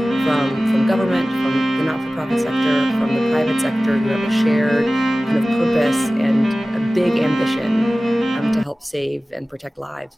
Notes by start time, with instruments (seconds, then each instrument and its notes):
Already playing: hurdy-gurdy C3 G3, viola da gamba A#3
0.10 viola da gamba C4
0.51 viola da gamba A3
0.90 viola da gamba A#3
1.11 viola da gamba C4
1.30 viola da gamba C4
2.30 viola da gamba A#3
2.49 hurdy-gurdy C3 G3, viola da gamba C4
2.89 viola da gamba A3
3.08 viola da gamba A#3
3.47 viola da gamba C4
3.68 viola da gamba A3
4.06 viola da gamba G3
4.27 viola da gamba A3
4.68 viola da gamba A#3
4.87 viola da gamba C4
5.26 viola da gamba A3
5.45 viola da gamba A#3
5.85 viola da gamba C4
6.04 viola da gamba A3
6.24 viola da gamba A3
6.44 viola da gamba G3
6.64 viola da gamba A3
7.03 viola da gamba A#3
7.23 hurdy-gurdy C3 G3, viola da gamba C4
7.62 viola da gamba A3
7.82 viola da gamba A#3
8.02 viola da gamba A#3
8.21 viola da gamba C4
8.42 viola da gamba A3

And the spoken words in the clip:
from from government, from the not-for-profit sector, from the private sector who have a shared kind of purpose and a big ambition um, to help save and protect lives.